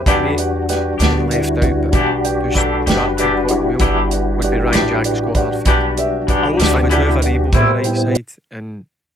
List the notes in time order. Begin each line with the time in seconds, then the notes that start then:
0.06 E2 E3 G3 B3 D4 F#4 G4 B4 D5 F#5, kick, closed hi-hat
0.38 G4 B4 D5 F#5, closed hi-hat
0.69 G4 B4 D5 F#5, snare, closed hi-hat
0.98 D2 B3 D4 G4 B4 D5 F#5, closed hi-hat
1.02 B3, snare
1.31 E4 G4 B4 D5 F#5, closed hi-hat
1.62 G4 B4 D5 F#5, kick, closed hi-hat
1.93 B1 E3 B3 D4 G4 B4 D5 F#5, kick, closed hi-hat
2.24 G4 B4 D5 G5, closed hi-hat
2.55 E3 B3 D4 G4 A4 B4 D5 F#5, kick, closed hi-hat
2.86 F#1 B3 D4 G4 B4 D5 G5, snare, closed hi-hat
3.17 E3 B3 D4 G4 B4 D5 F#5, closed hi-hat
3.48 E4 G4 B4 D5 F#5, closed hi-hat
3.78 G1 E3 G3 B3 D4 F#4 G4 B4 D5 F#5, kick, closed hi-hat
4.11 G4 B4 D5 F#5, closed hi-hat
4.42 G4 B4 D5 F#5, closed hi-hat
4.72 A1 B3 D4 G4 B4 D5 G5, snare, closed hi-hat
5.04 G4 B4 D5 F#5, closed hi-hat
5.35 G4 B4 D5 F#5, kick, closed hi-hat
5.65 B1 E3 B3 D4 G4 B4 D5 F#5, kick, closed hi-hat
5.97 G4 B4 D5 E5, closed hi-hat
6.27 E3 B3 D4 G4 B4 D5 F#5, kick, closed hi-hat
6.57 D2 B3 D4 G4, closed hi-hat
6.61 G4 B4 D5 F#5, snare
6.87 E3 B3 D#4, closed hi-hat
6.92 D4 E4 G4 B4 D5 F#5
7.22 G4 B4 D5 F#5, closed hi-hat
7.52 A2 G3 B3 C4 E4 G4 B4 C5 E5, kick, closed hi-hat
7.84 E4 G4 B4 C5 G5, closed hi-hat